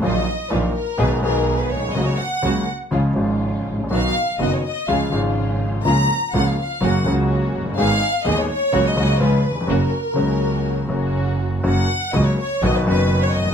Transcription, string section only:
\new Staff \with { instrumentName = "String section" } { \time 4/4 \key fis \major \tempo 4 = 124 <fis dis' eis'>8 r8 <fis dis' eis'>8 r8 <b dis' gis'>8 <b dis' gis'>4. | <ais cis' fis'>8 r8 <ais cis' fis'>8 r8 <gis cis' eis'>8 <gis cis' eis'>4. | <b dis' fis'>8 r8 <b dis' fis'>8 r8 <gis cis' eis'>8 <gis cis' eis'>4. | <ais cis' eis'>8 r8 <ais cis' eis'>8 r8 <ais cis' fis'>8 <ais cis' fis'>4. |
<b dis' gis'>8 r8 <b dis' gis'>8 r8 <ais cis' fis'>8 <ais cis' fis'>8 <gis cis' eis'>8 r8 | <ais cis' fis'>8 r8 <ais cis' fis'>4. <ais cis' fis'>4. | r1 | }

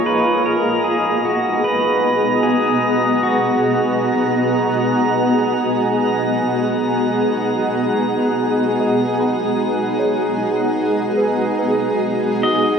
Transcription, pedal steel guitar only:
\new Staff \with { instrumentName = "Pedal steel guitar" } { \time 4/4 \key gis \minor \tempo 4 = 75 b'8 ais'8 gis'8 fis'8 b'4 gis'4 | fis'4. r2 r8 | r1 | r2. r8 dis''8 | }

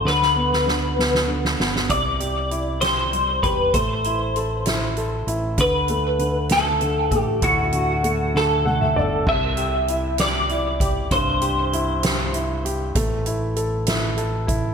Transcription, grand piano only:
\new Staff \with { instrumentName = "Grand piano" } { \time 6/8 \key c \lydian \tempo 4. = 65 << { r2. | r2. | r2. | r2. |
r2 fis''16 e''16 d''8 | r2. | r2. | r2. | } \\ { d8 b8 d8 b8 d8 b8 | c8 g'8 e'8 g'8 g8 g'8 | a8 e'8 a'8 e'8 a'8 e'8 | d8 a8 d8 a8 d8 a8 |
a,8 d8 a8 d8 a8 d8 | c8 g'8 e'8 g'8 e'8 g'8 | g,8 g'8 e'8 g'8 e'8 g'8 | a8 e'8 a'8 e'8 a'8 e'8 | } >> }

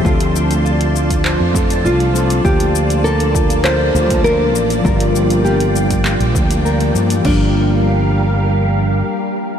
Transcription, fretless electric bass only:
\new Staff \with { instrumentName = "Fretless electric bass" } { \clef bass \time 4/4 \key g \minor \tempo 4 = 100 d,2~ d,16 f,8. c,4 | d,2~ d,8 d,4 a,,8 | g,,2~ g,,16 bes,,16 d,4 g,8 | g,,2. r4 | }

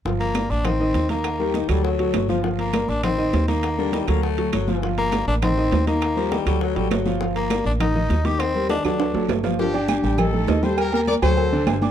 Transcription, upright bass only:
\new Staff \with { instrumentName = "Upright bass" } { \clef bass \time 4/4 \key g \minor \tempo 4 = 201 g,,4. a,,4. ees,4~ | ees,4. d,4. g,,4~ | g,,4. a,,4. ees,4~ | ees,4. d,4. g,,4~ |
g,,4. a,,4. ees,4~ | ees,4. d,4 a,,8 g,,4~ | g,,4. a,,4. ees,4~ | ees,4. d,4 a,,8 g,,4~ |
g,,4. a,,4. ees,4~ | ees,4. d,4. g,,4 | }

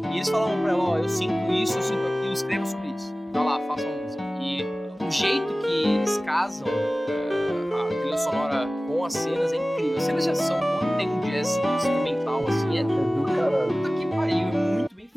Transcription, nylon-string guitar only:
\new Staff \with { instrumentName = "Nylon-string guitar" } { \time 4/4 \key d \major \tempo 4 = 145 << { <fis cis' e'>4 <fis cis' e'>2 <fis cis' e'>8 r8 | <bes e' fis'>8 <bes e'>4. <bes e'>2 | <d' a' cis''>4 <d' a' cis''>2 <d' a' cis''>8 r8 | <bes des' ges'>8 <bes des' ges'>4. <bis fis' ais'>2 |
<d' a' c''>4 <d' a' c''>4. r8 <d' a' c''>4 | <cis' g' b'>8 <cis' g' b'>4. <cis' g' b'>4. r8 | <fis cis' e'>4 <fis cis' e'>4 <fis a dis'>4 <fis a dis'>4 | <b d' g'>8 <b d' g'>4. <g cis' e'>4. r8 |
<fis cis' e'>8 r8 <fis cis' e'>4 r8 <fis cis' e'>8 <fis e'>4 | } \\ { d2 a,2 | c2 g2 | b2 fis2 | ees2 gis2 |
bes2 f2 | a2 e2 | d2 b,2 | e2 a,2 |
d2 a,2 | } >> }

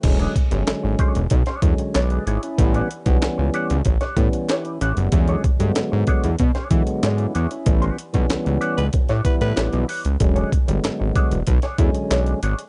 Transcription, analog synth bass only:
\new Staff \with { instrumentName = "Analog synth bass" } { \clef bass \time 4/4 \key e \mixolydian \tempo 4 = 94 e,,8 r16 g,,16 gis,,16 gis,,16 r16 e,,16 b,,16 r16 e,16 r16 b,,8 gis,,16 r16 | a,,8 r16 b,,16 cis,16 cis,16 r16 cis,16 a,,16 r16 a,16 r8. a,,16 fis,,16 | e,8 r16 g,16 gis,16 gis,16 r16 e,16 b,16 r16 e16 r16 gis,8 e,16 r16 | a,,8 r16 b,,16 cis,16 cis,16 r16 cis,16 r16 a,16 r16 a,16 a,,16 b,,16 r16 cis,16 |
e,,8 r16 g,,16 gis,,16 gis,,16 r16 e,,16 b,,16 r16 e,16 r16 b,,8 gis,,16 r16 | }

